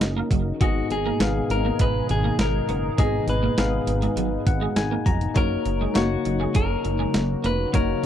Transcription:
0.00 0.22 F#1 loud
0.00 0.57 C#3 medium
0.00 0.57 F#3 medium
0.00 0.57 A#3 medium
0.00 0.63 C#4 medium
0.00 8.05 D#4 medium
0.00 0.27 F#4 medium
0.00 0.63 F#4 medium
0.00 0.57 A#4 medium
0.00 0.63 A#4 medium
0.00 0.62 D#5 medium
0.00 muted clean electric guitar stroke soft
0.00 snare medium
0.00 closed hi-hat medium
0.17 0.27 A#3 medium
0.31 0.52 F#1 medium
0.31 0.42 F#3 medium
0.31 kick medium
0.31 closed hi-hat medium
0.61 0.82 G#1 medium
0.61 1.46 G#2 medium
0.61 5.32 B2 medium
0.61 5.32 D#3 medium
0.61 0.71 G#3 medium
0.61 5.32 G#3 medium
0.61 0.98 B3 medium
0.61 0.98 D#4 medium
0.61 0.91 F#4 medium
0.61 0.98 G#4 medium
0.61 5.32 G#4 medium
0.61 0.98 D#5 medium
0.61 kick loud
0.61 closed hi-hat medium
0.90 1.12 G#1 medium
0.90 1.51 G#4 medium
0.90 muted clean electric guitar stroke soft
0.90 closed hi-hat medium
1.06 1.16 A#3 medium
1.20 1.41 G#1 loud
1.20 1.94 B3 medium
1.20 1.31 B3 medium
1.20 1.94 D#4 medium
1.20 1.94 G#4 medium
1.20 1.95 F5 medium
1.20 snare loud
1.20 closed hi-hat medium
1.50 1.71 G#1 medium
1.50 1.81 A#4 medium
1.50 muted clean electric guitar stroke soft
1.50 closed hi-hat medium
1.65 1.75 A#3 medium
1.79 2.01 G#1 loud
1.79 1.90 G#3 medium
1.79 2.10 B4 loud
1.79 kick medium
1.79 closed hi-hat medium
2.09 2.31 G#1 loud
2.09 2.41 G#4 medium
2.09 muted clean electric guitar stroke soft
2.09 closed hi-hat medium
2.24 2.35 A#3 medium
2.39 2.60 G#1 loud
2.39 2.99 A#4 medium
2.39 snare loud
2.39 closed hi-hat medium
2.69 2.90 F#1 medium
2.69 2.79 B3 medium
2.69 closed hi-hat medium
2.98 3.20 G#1 loud
2.98 3.84 G#2 medium
2.98 3.09 G#3 medium
2.98 3.35 B3 medium
2.98 3.35 D#4 medium
2.98 3.35 G#4 medium
2.98 3.29 G#4 medium
2.98 3.36 D#5 medium
2.98 kick loud
2.98 closed hi-hat medium
3.27 3.49 G#1 loud
3.27 5.03 B4 medium
3.27 muted clean electric guitar stroke soft
3.27 closed hi-hat medium
3.43 3.53 A#3 medium
3.58 3.79 G#1 medium
3.58 3.68 B3 medium
3.58 4.32 B3 medium
3.58 4.32 D#4 medium
3.58 4.32 G#4 medium
3.58 4.32 F5 medium
3.58 snare loud
3.58 closed hi-hat medium
3.87 4.08 G#1 medium
3.87 muted clean electric guitar stroke soft
3.87 closed hi-hat medium
4.02 4.13 G#3 medium
4.02 closed hi-hat soft
4.17 4.38 G#1 medium
4.17 4.28 F#3 medium
4.17 closed hi-hat medium
4.47 4.68 G#1 loud
4.47 4.75 F#5 medium
4.47 muted clean electric guitar stroke soft
4.47 kick medium
4.47 closed hi-hat medium
4.61 4.72 G#3 medium
4.76 4.98 G#1 loud
4.76 5.04 G#5 medium
4.76 muted clean electric guitar stroke soft
4.76 snare loud
4.76 closed hi-hat medium
4.91 5.02 A#3 medium
5.06 5.28 F1 medium
5.06 5.17 F#3 medium
5.06 5.34 A#5 medium
5.06 kick medium
5.06 closed hi-hat medium
5.21 closed hi-hat soft
5.34 5.57 F#1 loud
5.34 8.05 C#3 medium
5.34 5.46 F#3 medium
5.34 8.05 F#3 medium
5.34 5.72 A#3 medium
5.34 8.05 A#3 medium
5.34 5.72 D#4 medium
5.34 5.72 F#4 medium
5.34 8.05 F#4 medium
5.34 5.98 A#4 medium
5.34 5.73 C#5 medium
5.34 kick loud
5.34 closed hi-hat medium
5.65 5.87 F#1 medium
5.65 muted clean electric guitar stroke soft
5.65 closed hi-hat medium
5.81 5.91 G#3 medium
5.94 6.17 F#1 loud
5.94 6.69 A#3 medium
5.94 6.06 A#3 medium
5.94 6.69 D#4 medium
5.94 6.69 F#4 medium
5.94 6.52 F#4 medium
5.94 6.69 C#5 medium
5.94 snare loud
5.94 closed hi-hat medium
6.25 6.47 F#1 medium
6.25 muted clean electric guitar stroke soft
6.25 closed hi-hat medium
6.40 6.50 G#3 medium
6.54 6.76 F#1 loud
6.54 6.65 F#3 medium
6.54 7.40 A#4 medium
6.54 kick medium
6.54 closed hi-hat medium
6.84 7.06 F#1 loud
6.84 muted clean electric guitar stroke soft
6.84 closed hi-hat medium
6.99 7.10 G#3 medium
7.14 7.36 F#1 loud
7.14 snare loud
7.14 closed hi-hat medium
7.44 7.66 F1 medium
7.44 7.54 A#3 medium
7.44 7.75 B4 medium
7.44 closed hi-hat medium
7.73 7.95 F#1 loud
7.73 7.84 F#3 medium
7.73 8.05 A#3 medium
7.73 8.05 D#4 medium
7.73 8.05 F#4 medium
7.73 8.05 A#4 medium
7.73 8.05 C#5 medium
7.73 kick loud
7.73 closed hi-hat medium

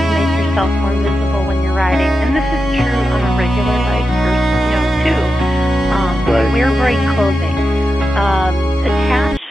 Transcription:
0.00 0.58 E2 loud
0.00 0.61 C#3 medium
0.00 1.04 C#3 medium
0.00 0.62 E3 medium
0.00 0.61 G#3 medium
0.00 0.64 C#4 medium
0.00 0.62 E4 medium
0.00 1.05 E4 loud
0.00 0.61 G#4 medium
0.00 2.75 G#4 medium
0.00 2.75 C#5 medium
0.00 2.76 G#5 medium
0.00 2.75 C#6 medium
0.18 1.88 C#4 medium
0.62 1.45 C#2 loud
0.62 2.32 G#3 medium
0.62 1.05 C#4 soft
0.62 1.06 E4 soft
0.62 1.05 G#4 medium
1.05 2.75 C#3 medium
1.05 1.91 E3 medium
1.05 1.93 C#4 medium
1.05 1.93 E4 medium
1.05 1.93 G#4 medium
1.48 2.31 C#2 loud
1.92 2.79 E3 medium
1.92 2.76 C#4 medium
1.92 2.80 C#4 medium
1.92 2.33 D#4 loud
1.92 2.80 G#4 medium
1.92 2.32 E5 medium
2.36 2.76 F#1 medium
2.36 3.24 C#4 loud
2.36 2.76 G#5 medium
2.78 3.62 B1 medium
2.78 3.64 B2 medium
2.78 4.52 B2 medium
2.78 4.51 F#3 medium
2.78 4.52 B3 medium
2.78 4.53 C#4 medium
2.78 4.53 F#4 medium
2.78 6.24 B4 medium
2.78 6.23 C#5 medium
2.78 6.23 F#5 medium
2.78 9.37 C#6 medium
3.22 4.07 F#3 medium
3.22 4.10 B3 loud
3.65 4.92 B1 loud
3.65 4.51 B2 medium
4.09 5.38 F#3 medium
4.09 5.41 D#4 loud
4.52 6.22 B2 medium
4.52 5.38 F#3 medium
4.52 5.39 B3 medium
4.52 5.41 C#4 medium
4.52 5.40 F#4 medium
4.96 5.79 C#2 medium
5.39 6.26 F#3 medium
5.39 6.24 F#3 medium
5.39 6.26 B3 medium
5.39 6.26 C#4 loud
5.39 6.27 C#4 medium
5.39 6.27 F#4 medium
5.83 6.24 G#1 medium
6.26 6.88 C#2 loud
6.26 7.57 C#3 medium
6.26 7.12 C#3 medium
6.26 7.57 E3 medium
6.26 7.59 C#4 medium
6.26 7.97 C#4 loud
6.26 7.57 E4 medium
6.26 9.37 G#4 medium
6.26 7.56 G#4 medium
6.26 9.37 C#5 medium
6.26 9.37 G#5 medium
6.70 7.56 G#3 medium
6.91 7.53 E2 medium
7.13 7.99 C#3 medium
7.57 8.40 C#2 loud
7.57 8.86 G#3 medium
7.57 8.00 C#4 soft
7.57 8.00 E4 medium
7.57 8.00 G#4 medium
8.00 9.37 C#3 medium
8.00 8.86 E3 medium
8.00 8.87 C#4 medium
8.00 8.88 E4 medium
8.00 8.88 G#4 medium
8.43 9.27 C#2 loud
8.87 9.37 E3 medium
8.87 9.37 G#3 medium
8.87 9.37 C#4 medium
8.87 9.33 D#4 medium
8.87 9.37 G#4 medium
9.31 9.37 F#1 medium
9.31 9.37 C#4 loud

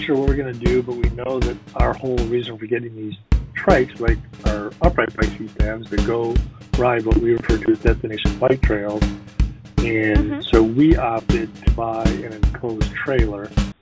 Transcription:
0.15 snare soft
0.21 snare soft
0.28 kick loud
0.28 snare soft
0.53 snare soft
0.66 kick medium
0.66 snare loud
0.66 hi-hat pedal medium
0.91 snare soft
1.04 kick loud
1.04 snare soft
1.29 snare soft
1.42 kick medium
1.42 snare loud
1.42 hi-hat pedal medium
1.67 snare soft
1.80 kick loud
1.80 snare soft
1.92 snare soft
2.05 snare soft
2.17 kick medium
2.17 snare medium
2.17 hi-hat pedal medium
2.43 snare soft
3.32 kick loud
3.32 snare soft
3.57 snare soft
3.70 kick medium
3.70 snare loud
3.70 hi-hat pedal medium
3.95 snare soft
4.08 kick loud
4.08 snare soft
4.33 snare soft
4.39 snare soft
4.46 kick medium
4.46 snare loud
4.46 hi-hat pedal medium
4.71 snare soft
4.84 kick loud
4.84 snare soft
5.09 snare soft
5.22 kick medium
5.22 snare loud
5.22 hi-hat pedal medium
5.47 snare soft
5.60 kick loud
5.60 snare soft
5.85 snare soft
5.91 snare soft
5.98 kick medium
5.98 snare loud
5.98 hi-hat pedal medium
6.23 snare soft
6.29 snare soft
6.36 kick loud
6.36 snare soft
6.61 snare soft
6.73 kick medium
6.73 snare loud
6.73 hi-hat pedal medium
6.98 snare soft
7.11 kick loud
7.11 snare soft
7.37 snare soft
7.43 snare soft
7.49 kick medium
7.49 snare loud
7.49 hi-hat pedal medium
7.74 snare soft
7.80 snare soft
7.87 kick loud
7.87 snare soft
8.12 snare soft
8.25 kick medium
8.25 snare loud
8.25 hi-hat pedal medium
8.50 snare soft
8.63 kick loud
8.63 snare soft
8.89 snare soft
8.95 snare soft
9.02 kick medium
9.02 snare loud
9.02 hi-hat pedal medium
9.27 snare soft
9.40 kick loud
9.40 snare soft
9.65 snare soft
9.78 kick medium
9.78 snare loud
9.78 hi-hat pedal medium
10.03 snare soft
10.15 kick loud
10.15 snare soft
10.40 snare soft
10.47 snare soft
10.53 kick medium
10.53 snare loud
10.53 hi-hat pedal medium
10.78 snare soft
10.91 kick loud
10.91 snare soft
11.16 snare soft
11.29 kick medium
11.29 snare loud
11.29 hi-hat pedal medium
11.55 snare soft
11.67 kick loud
11.67 snare soft
11.93 snare soft
11.99 snare soft
12.05 kick medium
12.05 snare loud
12.05 hi-hat pedal medium
12.31 snare soft
12.43 kick loud
12.43 snare soft
12.68 snare soft
12.81 kick medium
12.81 snare loud
12.81 hi-hat pedal medium
13.06 snare soft
13.19 kick loud
13.19 snare soft
13.44 snare soft
13.51 snare soft
13.57 kick medium
13.57 snare loud
13.57 hi-hat pedal medium

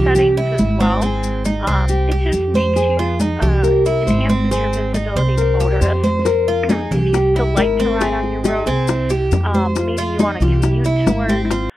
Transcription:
0.00 0.55 C2 medium
0.00 0.17 F4 medium
0.00 0.36 G4 medium
0.15 0.59 G4 loud
0.15 high conga soft
0.15 low conga medium
0.15 maracas medium
0.37 0.80 E4 medium
0.37 high conga soft
0.58 1.62 G#1 medium
0.58 1.00 E4 medium
0.58 high conga medium
0.58 maracas medium
0.80 1.01 C4 medium
0.80 high conga medium
0.80 maracas soft
1.01 1.45 C4 medium
1.01 1.89 G#4 loud
1.01 high conga soft
1.01 maracas medium
1.23 high conga soft
1.23 maracas medium
1.45 1.67 D#4 medium
1.45 high conga medium
1.45 maracas medium
1.67 2.29 C2 medium
1.67 2.10 C4 medium
1.67 high conga soft
1.67 maracas soft
1.88 2.73 G4 medium
1.88 high conga soft
1.88 maracas medium
2.11 2.54 G4 medium
2.11 high conga soft
2.32 3.36 F2 medium
2.32 high conga soft
2.32 maracas medium
2.54 2.98 C5 medium
2.54 high conga medium
2.54 maracas soft
2.76 3.63 G#4 loud
2.76 maracas medium
2.98 3.20 F4 medium
2.98 high conga soft
3.20 3.42 D#4 medium
3.20 high conga loud
3.20 maracas medium
3.41 4.03 C2 medium
3.41 3.85 G4 medium
3.41 high conga soft
3.41 low conga medium
3.41 maracas soft
3.63 4.06 A#4 loud
3.63 high conga soft
3.63 maracas medium
3.86 4.28 E4 medium
3.86 high conga soft
3.86 maracas medium
4.07 5.10 G#1 medium
4.07 4.51 C5 loud
4.07 high conga medium
4.07 maracas medium
4.29 4.50 C4 medium
4.29 high conga medium
4.29 maracas soft
4.51 4.94 C4 medium
4.51 5.37 G#4 loud
4.51 maracas medium
4.72 high conga soft
4.72 maracas medium
4.94 5.16 D#4 medium
4.94 high conga medium
4.94 maracas medium
5.16 5.78 C2 loud
5.16 5.59 C4 medium
5.16 high conga soft
5.16 maracas soft
5.38 5.79 A#4 loud
5.38 high conga soft
5.38 maracas medium
5.60 6.03 G4 medium
5.60 high conga soft
5.60 maracas medium
5.81 6.85 F2 medium
5.81 6.16 C5 loud
5.81 high conga soft
5.81 maracas medium
6.03 6.46 C5 medium
6.03 high conga medium
6.03 maracas soft
6.19 6.25 C5 medium
6.25 6.70 A#4 loud
6.25 high bongo medium
6.25 maracas medium
6.47 6.69 F4 medium
6.47 high conga soft
6.69 6.91 D#4 medium
6.69 7.11 G#4 medium
6.69 high bongo medium
6.69 high conga loud
6.69 maracas medium
6.91 7.53 C2 medium
6.91 7.34 G4 medium
6.91 high conga soft
6.91 low conga medium
6.91 maracas soft
7.13 7.57 G4 medium
7.13 high bongo medium
7.13 high conga soft
7.13 maracas medium
7.35 7.78 E4 medium
7.35 high conga soft
7.56 8.60 G#1 medium
7.56 8.00 A#4 loud
7.56 high bongo medium
7.56 low bongo medium
7.56 high conga medium
7.56 maracas medium
7.79 8.00 C4 medium
7.79 high conga medium
7.79 maracas soft
8.01 8.44 C4 medium
8.01 8.44 G#4 loud
8.01 high bongo medium
8.01 maracas medium
8.23 high bongo soft
8.23 high conga soft
8.44 8.66 D#4 medium
8.44 8.66 G4 medium
8.44 high bongo medium
8.44 high conga medium
8.44 maracas medium
8.66 9.28 C2 medium
8.66 9.09 C4 loud
8.66 8.89 G#4 medium
8.66 high conga soft
8.66 maracas soft
8.88 9.75 E4 medium
8.88 high bongo medium
8.88 high conga soft
8.88 maracas medium
9.10 9.53 G4 medium
9.10 high bongo soft
9.10 high conga soft
9.10 maracas medium
9.31 10.35 F2 medium
9.31 high bongo medium
9.31 low bongo medium
9.31 high conga soft
9.31 maracas medium
9.54 9.97 C5 medium
9.54 high bongo soft
9.54 high conga medium
9.54 maracas soft
9.75 10.16 F4 medium
9.75 high bongo medium
9.75 high conga soft
9.75 maracas medium
9.97 10.19 F4 medium
9.97 high conga soft
9.97 maracas medium
10.19 10.40 D#4 medium
10.19 10.41 D#4 medium
10.19 high bongo medium
10.19 high conga loud
10.19 maracas medium
10.40 11.02 C2 loud
10.40 10.63 F4 medium
10.40 10.84 G4 medium
10.40 high conga soft
10.40 low conga medium
10.40 maracas soft
10.62 11.06 E4 medium
10.62 high bongo medium
10.62 high conga soft
10.62 maracas medium
10.84 11.28 E4 medium
10.84 high conga soft
10.84 maracas medium
11.06 11.70 G#1 medium
11.06 11.29 E4 medium
11.06 high bongo medium
11.06 low bongo medium
11.06 high conga medium
11.06 maracas medium
11.28 11.50 C4 medium
11.28 11.44 G4 medium
11.28 high conga medium
11.28 maracas soft
11.45 11.51 E4 medium
11.51 11.70 C4 medium
11.51 11.70 F4 medium
11.51 high bongo medium
11.51 high conga soft
11.51 maracas medium

